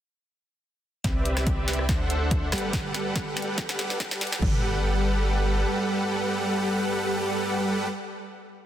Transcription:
1.04 C2 C4 G4 B4 D5 E5, kick, snare, closed hi-hat
1.25 closed hi-hat
1.37 cross-stick, snare
1.47 kick, closed hi-hat
1.68 snare, closed hi-hat
1.73 closed hi-hat
1.79 cross-stick
1.89 D2 D4 A4 C5 E5 F#5, kick, snare, closed hi-hat
2.10 closed hi-hat
2.31 kick, closed hi-hat
2.52 G1 G3 G4 A4 B4 F#5, cross-stick, snare, closed hi-hat
2.58 closed hi-hat
2.73 kick, snare, closed hi-hat
2.94 snare, closed hi-hat
3.16 kick, snare, closed hi-hat
3.37 snare, closed hi-hat
3.42 closed hi-hat
3.58 kick, snare, closed hi-hat
3.69 snare
3.79 snare, closed hi-hat
3.90 snare
4.00 kick, snare, closed hi-hat
4.11 snare
4.21 snare, closed hi-hat
4.27 closed hi-hat
4.32 snare
4.42 G1 G3 G4 A4 B4 F#5, kick, floor tom, crash

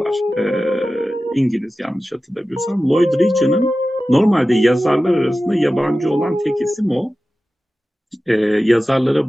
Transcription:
Already playing: G#4
0.32 B4
0.47 C5
0.84 A#4
2.56 A#4
2.95 C5
3.62 C5
4.00 B4
4.15 G#4
4.52 F#4
5.06 F4
5.72 F4
6.11 G#4

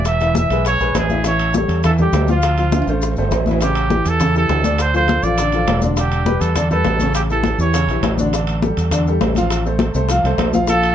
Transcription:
Already playing: E1 E3 E4 E5
0.05 E5, high bongo, high conga, high timbale, maracas
0.20 E3 E4 E5, high bongo, high conga, high timbale, maracas
0.35 E5, high bongo, high conga, low timbale, maracas
0.50 B1 G#3 G#4 B4, high bongo, high conga, high timbale, maracas
0.65 C#5, high bongo, high conga, high timbale, maracas
0.80 A#1 G#3 G#4 B4, high bongo, high conga, maracas
0.95 A1 G#4, high bongo, low bongo, high conga, high timbale, low timbale, maracas
1.10 E3 E4 E5, high conga, maracas
1.24 E3 E4 C#5 E5, high bongo, high conga, high timbale, maracas
1.39 high conga, high timbale, maracas
1.54 G3 G4 A4 C#5, high bongo, high conga, low timbale, maracas
1.68 E2, high conga, high timbale, maracas
1.83 E3 E4 A4 E5, high bongo, high conga, low conga, high timbale, maracas
1.98 G3 G4 A4, high conga, low conga, maracas
2.13 D2, high bongo, low bongo, high conga, high timbale, low timbale, maracas
2.28 F3 F4 F5, high conga, maracas
2.42 high bongo, high timbale, maracas
2.58 F3 F4 F5, high bongo, high conga, high timbale, maracas
2.72 high bongo, high conga, high timbale, maracas
2.82 high timbale
2.87 A1 A3 A4 C5, high bongo, high conga, maracas
3.01 high bongo, high conga, maracas
3.12 low timbale
3.16 G1 A3 A4 C5, high bongo, high conga, maracas
3.22 low timbale
3.31 A1, high bongo, low bongo, high conga, low timbale, maracas
3.46 E3 E4 E5, high conga, maracas
3.51 low timbale
3.61 C#3 C#4 G4 C#5, high bongo, high timbale, maracas
3.75 high conga, high timbale, maracas
3.90 E3 E4 G4, high bongo, high conga, low timbale, maracas
4.05 E2 A4, high conga, high timbale, maracas
4.20 C#3 C#4 C#5, high bongo, high conga, low conga, high timbale, maracas
4.35 E3 E4 G4 A4, high conga, maracas
4.49 D2, high bongo, low bongo, high conga, high timbale, low timbale, maracas
4.64 D3 D4 D5, high conga, high timbale, maracas
4.78 C5, high bongo, high conga, high timbale, maracas
4.94 F3 F4 A4 C5, high bongo, high conga, maracas
5.08 high bongo, high conga, high timbale, low timbale, maracas
5.23 A1 F3 F4 A4 D5, high bongo, high conga, maracas
5.38 D3 D4 D5, high bongo, high conga, high timbale, maracas
5.52 F3 F4 A4, high conga, high timbale, maracas
5.67 E1, high bongo, low bongo, high conga, high timbale, low timbale, maracas
5.82 D3 D4 D5, high bongo, high conga, maracas
5.97 D3 D4 G4 D5, high bongo, high conga, high timbale, maracas
6.12 high conga, high timbale, maracas
6.26 G3 G4 B4, high bongo, high conga, low timbale, maracas
6.41 E2 A4, high conga, high timbale, maracas
6.56 D3 D4 D5, high bongo, high conga, low conga, high timbale, maracas
6.71 G3 G4 A4 B4, high conga, low conga, maracas
6.85 A1, high bongo, low bongo, high conga, high timbale, low timbale, maracas
7.00 C#3 C#4 C#5, high conga, high timbale, maracas
7.14 G4, high bongo, high conga, high timbale, maracas
7.29 E3 E4 G4 A4, high bongo, high conga, maracas
7.43 high bongo, high conga, high timbale, low timbale, maracas
7.58 E2 E3 E4 G4 C#5, high bongo, high conga, maracas
7.73 C#3 C#4 C#5, high bongo, high conga, high timbale, maracas
7.88 A#1 E3 E4 G4, high conga, high timbale, maracas
8.03 A1, high bongo, low bongo, high conga, high timbale, low timbale, maracas
8.18 D3 D4 D5, high bongo, high conga, maracas
8.33 D3 D4 D5, high bongo, high conga, high timbale, maracas
8.47 high conga, high timbale, maracas
8.62 G3 G4 A4, high bongo, high conga, low timbale, maracas
8.77 E2, high conga, high timbale, maracas
8.91 D3 D4 D5, high bongo, high conga, low conga, high timbale, maracas
9.06 G3 G4 A4, high conga, maracas
9.21 A1, high bongo, low bongo, high conga, high timbale, low timbale, maracas
9.35 F3 F4 F5, high conga, high timbale, maracas
9.50 high bongo, high conga, high timbale, maracas
9.65 A3 A4 C5, high bongo, high conga, maracas
9.79 high bongo, high conga, high timbale, low timbale, maracas
9.94 C2 A3 A4 C5, high bongo, high conga, maracas
10.09 F3 F4 F5, high bongo, high conga, high timbale, maracas
10.24 C2 A3 A4 C5, high conga, high timbale, maracas
10.38 A#1, high bongo, low bongo, high conga, high timbale, low timbale, maracas
10.53 F3 F4 F5, high bongo, high conga, maracas
10.67 F3 F4 A4 F5, high bongo, high conga, high timbale, maracas
10.83 high conga, high timbale, maracas

